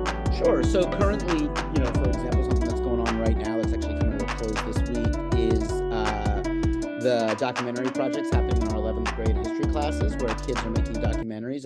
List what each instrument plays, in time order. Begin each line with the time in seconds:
Already playing: synth keys F#3 F#4 A4 C#5, ambient pad F#3 A3 C#4
0.00 808-style bass A1
0.07 steel-string acoustic guitar G4, clap, closed hi-hat
0.26 808-style bass F#1, kick, closed hi-hat
0.36 steel-string acoustic guitar F#4
0.45 steel-string acoustic guitar E4, closed hi-hat
0.63 808-style bass E1, kick, closed hi-hat
0.73 closed hi-hat
0.78 synth keys E3 E4
0.82 ambient pad E3 E4 G4 B4, steel-string acoustic guitar D4, synth keys G4, closed hi-hat
0.87 synth keys B4
0.92 cross-stick
1.01 808-style bass G1, kick, open hi-hat
1.11 steel-string acoustic guitar C#4
1.20 steel-string acoustic guitar B3, closed hi-hat
1.30 clap
1.38 closed hi-hat
1.57 clap, closed hi-hat
1.76 808-style bass E1, steel-string acoustic guitar C#4, kick, closed hi-hat
1.86 clap
1.92 808-style bass E1, synth keys E3 E4 G4, steel-string acoustic guitar D4, kick, closed hi-hat
1.96 synth keys B4
2.05 808-style bass E1, kick
2.13 steel-string acoustic guitar E4, closed hi-hat
2.23 808-style bass G1
2.32 808-style bass B1, steel-string acoustic guitar F#4, kick, closed hi-hat
2.51 808-style bass B1, kick, closed hi-hat
2.56 closed hi-hat
2.61 steel-string acoustic guitar E4, closed hi-hat
2.65 closed hi-hat
2.70 808-style bass B1, steel-string acoustic guitar F#4, closed hi-hat
3.07 808-style bass A1, steel-string acoustic guitar G4, clap, closed hi-hat
3.26 808-style bass B1, kick, closed hi-hat
3.36 steel-string acoustic guitar F#4
3.45 steel-string acoustic guitar E4, closed hi-hat
3.63 808-style bass D2, kick, closed hi-hat
3.73 closed hi-hat
3.82 steel-string acoustic guitar D4, closed hi-hat
4.01 808-style bass G1, kick
4.11 steel-string acoustic guitar C#4
4.20 steel-string acoustic guitar B3, closed hi-hat
4.30 clap
4.38 closed hi-hat
4.43 closed hi-hat
4.48 closed hi-hat
4.53 closed hi-hat
4.57 clap, closed hi-hat
4.76 808-style bass G1, steel-string acoustic guitar C#4, kick, closed hi-hat
4.86 closed hi-hat
4.95 steel-string acoustic guitar D4, closed hi-hat
5.05 808-style bass F#1, kick
5.13 steel-string acoustic guitar E4, closed hi-hat
5.32 808-style bass F#1, steel-string acoustic guitar F#4, kick, closed hi-hat
5.51 808-style bass F#1, kick, closed hi-hat
5.56 closed hi-hat
5.61 steel-string acoustic guitar E4, closed hi-hat
5.65 closed hi-hat
5.69 808-style bass F#1, steel-string acoustic guitar F#4, closed hi-hat
5.98 808-style bass A1
6.07 steel-string acoustic guitar G4, clap, closed hi-hat
6.26 808-style bass F#1, kick, closed hi-hat
6.36 steel-string acoustic guitar F#4
6.45 steel-string acoustic guitar E4, closed hi-hat
6.63 808-style bass E1, kick, closed hi-hat
6.73 closed hi-hat
6.82 steel-string acoustic guitar D4, closed hi-hat
7.01 open hi-hat
7.11 steel-string acoustic guitar C#4
7.19 steel-string acoustic guitar B3, closed hi-hat
7.29 clap
7.38 closed hi-hat
7.57 clap, closed hi-hat
7.76 steel-string acoustic guitar C#4, closed hi-hat
7.86 clap
7.95 steel-string acoustic guitar D4, closed hi-hat
8.13 steel-string acoustic guitar E4, closed hi-hat
8.32 808-style bass B1, steel-string acoustic guitar F#4, kick, closed hi-hat
8.51 808-style bass B1, kick, closed hi-hat
8.56 closed hi-hat
8.61 steel-string acoustic guitar E4, closed hi-hat
8.65 closed hi-hat
8.70 808-style bass B1, steel-string acoustic guitar F#4, closed hi-hat
9.07 808-style bass A1, steel-string acoustic guitar G4, clap, closed hi-hat
9.26 808-style bass B1, kick, closed hi-hat
9.36 steel-string acoustic guitar F#4
9.45 steel-string acoustic guitar E4, closed hi-hat
9.63 808-style bass D2, kick, closed hi-hat
9.73 closed hi-hat
9.82 steel-string acoustic guitar D4, closed hi-hat
10.01 808-style bass G1, kick
10.11 steel-string acoustic guitar C#4
10.20 steel-string acoustic guitar B3, closed hi-hat
10.29 clap
10.38 closed hi-hat
10.43 closed hi-hat
10.48 closed hi-hat
10.53 closed hi-hat
10.57 clap, closed hi-hat
10.76 808-style bass G1, steel-string acoustic guitar C#4, kick, closed hi-hat
10.86 closed hi-hat
10.95 steel-string acoustic guitar D4, closed hi-hat
11.05 808-style bass F#1, kick
11.13 steel-string acoustic guitar E4, closed hi-hat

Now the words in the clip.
Sure. So currently, you know, for example, something that's going on right now that's actually coming to a close this week is uh, the documentary projects happening in our 11th grade history classes where kids are making documentaries